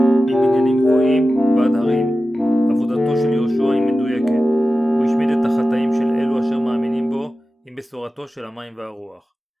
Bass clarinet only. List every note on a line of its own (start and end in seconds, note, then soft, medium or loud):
0.00 0.20 D#2 medium
0.28 0.69 A#2 medium
0.78 1.20 F2 medium
1.30 1.72 G2 medium
1.82 2.03 D3 medium
2.36 2.81 G2 medium
2.91 3.39 D3 medium
3.50 4.01 G2 medium
4.11 7.29 D#2 medium